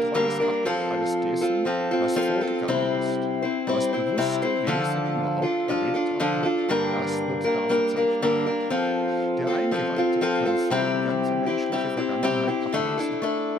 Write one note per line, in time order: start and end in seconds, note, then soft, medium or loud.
0.00 0.14 G3 soft
0.00 0.14 A#3 soft
0.00 0.14 D4 medium
0.00 0.14 A#4 medium
0.14 0.40 G2 medium
0.14 0.40 D3 medium
0.14 0.40 G3 medium
0.14 0.40 A#3 medium
0.14 0.40 D4 medium
0.14 0.39 A#4 medium
0.40 0.65 G3 soft
0.40 0.66 A#3 medium
0.40 0.66 D4 medium
0.40 0.65 A#4 medium
0.65 1.41 F3 medium
0.65 1.43 C4 medium
0.65 1.41 F4 medium
0.65 1.40 A4 loud
1.41 1.65 C4 soft
1.41 1.65 F4 soft
1.41 1.66 A4 medium
1.65 1.91 F3 medium
1.65 1.91 C4 medium
1.65 1.90 F4 medium
1.65 1.90 A4 medium
1.91 2.15 C4 soft
1.91 2.15 F4 medium
1.91 2.16 A4 medium
2.16 2.41 F3 medium
2.16 2.42 C4 medium
2.16 2.42 F4 medium
2.16 2.40 A4 medium
2.41 2.67 C4 soft
2.41 2.68 F4 medium
2.41 2.67 A4 medium
2.68 3.43 C3 medium
2.68 3.43 G3 medium
2.68 3.43 C4 medium
2.68 3.42 E4 medium
2.68 3.41 C5 medium
3.42 3.67 C4 soft
3.42 3.68 E4 soft
3.42 3.68 C5 medium
3.67 3.93 G3 medium
3.67 3.93 C4 medium
3.67 3.93 E4 medium
3.67 3.92 C5 medium
3.93 4.17 C4 soft
3.93 4.17 E4 medium
3.93 4.17 C5 medium
4.18 4.43 C3 medium
4.18 4.43 G3 medium
4.18 4.43 C4 medium
4.18 4.42 E4 medium
4.18 4.41 C5 medium
4.42 4.67 C4 soft
4.42 4.68 E4 medium
4.42 4.68 C5 medium
4.67 5.43 D3 medium
4.67 5.44 F3 medium
4.67 5.44 D4 medium
4.67 5.42 F4 medium
4.67 5.41 A4 medium
5.42 5.68 D4 soft
5.42 5.69 F4 soft
5.42 5.68 A4 medium
5.68 5.94 F3 medium
5.68 5.94 D4 medium
5.68 5.94 F4 medium
5.68 5.93 A4 medium
5.94 6.19 D4 soft
5.94 6.19 F4 medium
5.94 6.19 A4 medium
6.20 6.45 D3 medium
6.20 6.45 F3 medium
6.20 6.45 D4 medium
6.20 6.43 F4 medium
6.20 6.42 A4 medium
6.43 6.69 D4 soft
6.43 6.70 F4 medium
6.43 6.69 A4 medium
6.69 7.45 G2 medium
6.69 7.45 D3 medium
6.69 7.46 G3 medium
6.69 7.44 A#3 medium
6.69 7.44 D4 medium
6.69 7.43 A#4 medium
7.44 7.68 G3 soft
7.44 7.69 A#3 soft
7.44 7.70 D4 soft
7.44 7.70 A#4 medium
7.69 7.95 G3 medium
7.69 7.95 A#3 medium
7.69 7.96 D4 medium
7.69 7.95 A#4 medium
7.96 8.21 G3 medium
7.96 8.21 A#3 medium
7.96 8.21 D4 medium
7.96 8.21 A#4 medium
8.22 8.47 G2 medium
8.22 8.47 D3 medium
8.22 8.47 G3 medium
8.22 8.46 A#3 medium
8.22 8.45 D4 medium
8.22 8.45 A#4 medium
8.46 8.70 G3 soft
8.46 8.70 A#3 medium
8.46 8.71 D4 medium
8.46 8.71 A#4 medium
8.70 9.46 F3 medium
8.70 9.49 C4 medium
8.70 9.47 F4 medium
8.70 9.46 A4 medium
9.47 9.71 C4 soft
9.47 9.72 F4 soft
9.47 9.72 A4 medium
9.71 9.97 F3 medium
9.71 9.97 C4 medium
9.71 9.97 F4 medium
9.71 9.95 A4 medium
9.96 10.21 C4 soft
9.96 10.21 F4 medium
9.96 10.22 A4 medium
10.21 10.47 F3 medium
10.21 10.46 C4 medium
10.21 10.45 F4 medium
10.21 10.44 A4 medium
10.45 10.70 C4 soft
10.45 10.71 F4 medium
10.45 10.71 A4 medium
10.70 11.47 C3 medium
10.70 11.47 G3 medium
10.70 11.47 C4 medium
10.70 11.46 E4 medium
10.70 11.45 G4 medium
11.46 11.71 C4 soft
11.46 11.72 E4 soft
11.46 11.72 G4 medium
11.72 11.97 G3 medium
11.72 11.98 C4 medium
11.72 11.96 E4 medium
11.72 11.96 G4 medium
11.97 12.23 C4 soft
11.97 12.23 E4 medium
11.97 12.22 G4 medium
12.23 12.48 C3 medium
12.23 12.48 G3 medium
12.23 12.48 C4 medium
12.23 12.47 E4 medium
12.23 12.46 G4 medium
12.48 12.73 C4 soft
12.48 12.73 E4 medium
12.48 12.73 G4 medium
12.73 12.98 D3 medium
12.73 12.98 A3 medium
12.73 12.98 D4 medium
12.73 12.98 E4 medium
12.73 12.96 A4 medium
12.97 13.22 D4 medium
12.97 13.22 E4 medium
12.97 13.22 A4 medium
13.22 13.58 A3 medium
13.22 13.58 D4 medium
13.22 13.58 E4 medium
13.22 13.58 A4 medium